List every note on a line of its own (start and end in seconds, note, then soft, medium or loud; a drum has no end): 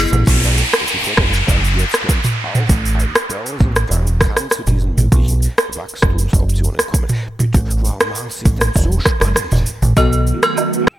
0.13 0.23 A1 medium
0.13 mid tom loud
0.13 shaker medium
0.27 0.62 B1 loud
0.27 kick loud
0.27 downlifter medium
0.27 shaker medium
0.43 shaker medium
0.58 shaker medium
0.73 cross-stick loud
0.73 shaker medium
0.88 shaker medium
1.04 shaker medium
1.17 1.41 F#1 loud
1.17 kick loud
1.17 cross-stick loud
1.33 shaker medium
1.48 1.83 F#1 loud
1.48 kick medium
1.48 shaker medium
1.64 shaker soft
1.79 shaker medium
1.94 cross-stick medium
1.94 shaker medium
2.09 kick medium
2.09 shaker medium
2.24 mid tom medium
2.24 shaker medium
2.55 mid tom medium
2.55 shaker medium
2.69 3.04 A1 loud
2.69 kick loud
2.69 shaker medium
2.85 shaker medium
2.99 shaker medium
3.15 cross-stick loud
3.15 shaker medium
3.30 shaker medium
3.46 shaker medium
3.60 3.83 A1 medium
3.60 kick loud
3.76 cross-stick medium
3.76 shaker medium
3.91 4.25 E1 loud
3.91 shaker medium
4.07 shaker soft
4.21 kick medium
4.21 cross-stick loud
4.21 shaker medium
4.37 cross-stick medium
4.37 shaker medium
4.51 cross-stick medium
4.51 shaker medium
4.67 4.90 F#1 medium
4.67 mid tom medium
4.67 shaker medium
4.97 5.08 A1 medium
4.97 mid tom loud
4.97 shaker medium
5.12 5.46 B1 loud
5.12 kick loud
5.12 shaker medium
5.28 shaker medium
5.42 shaker medium
5.58 cross-stick loud
5.58 shaker soft
5.73 shaker medium
5.89 shaker medium
6.02 6.26 F#1 medium
6.02 kick loud
6.02 cross-stick loud
6.18 shaker medium
6.33 6.68 F#1 loud
6.33 kick medium
6.33 shaker medium
6.49 shaker soft
6.64 shaker medium
6.79 cross-stick medium
6.79 shaker medium
6.94 kick medium
6.94 shaker medium
7.09 mid tom medium
7.09 shaker soft
7.40 mid tom loud
7.40 shaker medium
7.54 7.89 A1 loud
7.54 kick loud
7.54 shaker medium
7.70 shaker medium
7.85 shaker medium
8.00 cross-stick loud
8.00 shaker soft
8.15 shaker medium
8.31 shaker medium
8.45 8.68 A1 medium
8.45 kick loud
8.45 shaker medium
8.61 cross-stick medium
8.61 shaker medium
8.76 8.98 E1 loud
8.76 kick medium
8.76 shaker medium
8.92 shaker medium
9.05 kick medium
9.05 cross-stick loud
9.05 shaker medium
9.21 9.32 F#1 medium
9.21 cross-stick medium
9.21 shaker medium
9.36 cross-stick medium
9.36 shaker medium
9.51 9.63 E1 medium
9.51 mid tom medium
9.51 shaker medium
9.66 shaker medium
9.82 9.93 A1 medium
9.82 mid tom medium
9.82 shaker medium
9.96 10.31 B1 loud
9.96 10.87 D#3 medium
9.96 10.88 F#3 medium
9.96 10.87 A3 medium
9.96 10.87 B3 medium
9.96 10.81 B3 medium
9.96 10.87 F#4 medium
9.96 10.81 F#4 medium
9.96 10.81 A4 medium
9.96 10.81 D#5 loud
9.96 kick loud
9.96 high agogo medium
9.96 shaker medium
10.13 shaker medium
10.27 shaker medium
10.43 cross-stick loud
10.43 high agogo medium
10.43 shaker medium
10.57 low woodblock medium
10.57 shaker medium
10.73 shaker medium